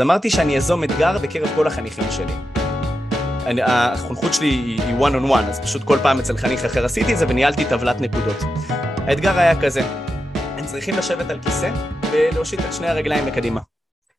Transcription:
0.32 F#1 C#4 F#4 A4 C#5, kick, snare, closed hi-hat
0.48 snare
0.60 A1, kick, closed hi-hat
0.89 C#2 C#4 F#4 A4 B4, snare, closed hi-hat
1.16 F#2, closed hi-hat
1.30 closed hi-hat
1.43 C#4 F#4 A4 C#5, snare, closed hi-hat
1.72 E2, closed hi-hat
1.87 closed hi-hat
1.98 F#1 C#4 F#4 A4 C#5, snare, closed hi-hat
2.28 E1, kick, closed hi-hat
2.55 F#1 C#4 F#4 A4 C#5, kick, snare, closed hi-hat
2.83 A1, kick, closed hi-hat
3.11 C#2 C#4 F#4 A4 C#5, snare, closed hi-hat
3.39 F#2, closed hi-hat
3.66 C#4 F#4 A4 C#5, snare, closed hi-hat
3.94 E2, closed hi-hat
4.22 C#4 F#4 A4 C#5, snare, closed hi-hat
4.50 F#1, kick, closed hi-hat
4.78 G#1 G#2 D#4 G#4 B4 D#5, kick, snare, closed hi-hat
5.06 B1, kick, closed hi-hat
5.34 D#2 D#4 G#4 B4 F#5, snare, closed hi-hat
5.62 G#2, closed hi-hat
5.76 closed hi-hat
5.89 F#2 D#4 G#4 B4 D#5, snare, closed hi-hat
6.17 G#1, closed hi-hat
6.45 E1 D#4 G#4 B4 D#5, snare, closed hi-hat
6.73 F#1, kick, closed hi-hat
7.00 G#1 G#2 D#4 G#4 B4 C#5, kick, snare, closed hi-hat
7.28 B1, kick, closed hi-hat
7.57 D#2 D#4 G#4 B4 D#5, snare, closed hi-hat
7.85 G#2, closed hi-hat
8.13 D#4 G#4 B4 D#5, kick, snare
8.28 snare
8.40 D#2 B5, high tom
8.56 high tom
8.69 D#4 G#4 B4 F#5 G#5, mid tom
8.83 E5, mid tom
8.97 E1, floor tom
9.11 floor tom
9.24 F#1 C#4 F#4 A4 C#5, kick, snare, closed hi-hat
9.39 snare
9.51 kick, closed hi-hat
9.67 A1
9.79 G#1 C#4 F#4 A4 D#5, snare, closed hi-hat
10.07 F#1, kick, closed hi-hat
10.35 C#4 F#4 A4 E5, kick, snare, closed hi-hat
10.63 G#1, closed hi-hat
10.91 C#4 F#4 A4 C#5, snare, closed hi-hat
11.19 E1, closed hi-hat
11.46 F#1 C#4 F#4 A4 C#5, kick, snare, closed hi-hat
11.75 kick, closed hi-hat
11.91 F#1
12.02 C#4 F#4 A4 C#5, snare, closed hi-hat
12.19 muted upright bass stroke
12.32 A1, kick, closed hi-hat
12.57 C#4 F#4 A4 C#5, kick, snare, closed hi-hat
12.87 G#1, closed hi-hat
13.14 E1 C#4 F#4 A4 D#5, snare, closed hi-hat
13.43 F#1, closed hi-hat

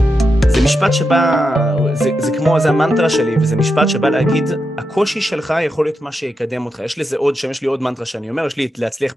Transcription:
Already playing: A1 C3 C4 G4 C5
0.20 A3, closed hi-hat
0.42 A1 A4 C5, kick, closed hi-hat
0.54 snare
0.65 D3 D5
0.88 D3 C5
1.10 C4
1.33 D4 E5
1.55 D3 D5
1.78 D3
2.00 A3 C5
2.23 D4
2.45 D#3 D#5
2.68 D#3 G4
2.91 A#3 A4
3.13 D#4 A4
3.36 D#3
3.58 D#3 G4
3.81 G3
4.03 D#4 A4
4.20 D3
4.24 F3 A4
4.28 A3 C4

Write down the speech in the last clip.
זה משפט שבא, זה, זה כמו, זה המנטרה שלי, וזה משפט שבא להגיד, הקושי שלך יכול להיות מה שיקדם אותך. יש לזה עוד, שם יש לי עוד מנטרה שאני אומר, יש לי את להצליח